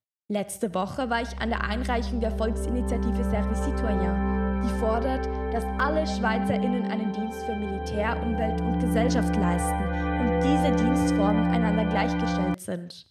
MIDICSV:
0, 0, Header, 1, 3, 480
1, 0, Start_track
1, 0, Tempo, 500000
1, 12041, End_track
2, 0, Start_track
2, 0, Title_t, "Ambient pad"
2, 0, Program_c, 0, 92
2, 391, Note_on_c, 0, 55, 76
2, 683, Note_on_c, 0, 79, 74
2, 988, Note_on_c, 0, 69, 62
2, 1007, Note_on_c, 0, 60, 76
2, 6527, Note_on_c, 0, 53, 70
2, 6533, Note_off_c, 0, 60, 0
2, 6537, Note_off_c, 0, 55, 0
2, 6738, Note_on_c, 0, 71, 81
2, 7045, Note_on_c, 0, 62, 73
2, 8990, Note_off_c, 0, 69, 0
2, 12041, Note_off_c, 0, 53, 0
2, 12041, Note_off_c, 0, 62, 0
2, 12041, Note_off_c, 0, 71, 0
2, 12041, Note_off_c, 0, 79, 0
2, 12041, End_track
3, 0, Start_track
3, 0, Title_t, "Sub bass"
3, 0, Program_c, 1, 38
3, 384, Note_on_c, 1, 36, 80
3, 6494, Note_off_c, 1, 36, 0
3, 6527, Note_on_c, 1, 38, 79
3, 12041, Note_off_c, 1, 38, 0
3, 12041, End_track
0, 0, End_of_file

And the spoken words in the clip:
Letzte Woche war ich an der Einreichung der Volksinitiative Service Citoyen, die fordert, dass alle SchweizerInnen einen Dienst für Militär, Umwelt und Gesellschaft leisten und diese Dienstformen einander gleichgestellt sind.